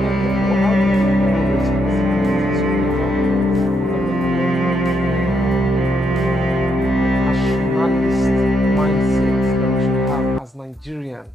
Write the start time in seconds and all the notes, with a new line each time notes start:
Already playing: C2 C3 G3 C#5
0.63 D4
1.34 E3
1.64 A4
1.84 F3
2.81 G3
3.77 C2 C3 F3
3.81 C4
5.26 G3
5.39 G4
5.76 F3
6.73 G3
6.97 C5
7.72 G3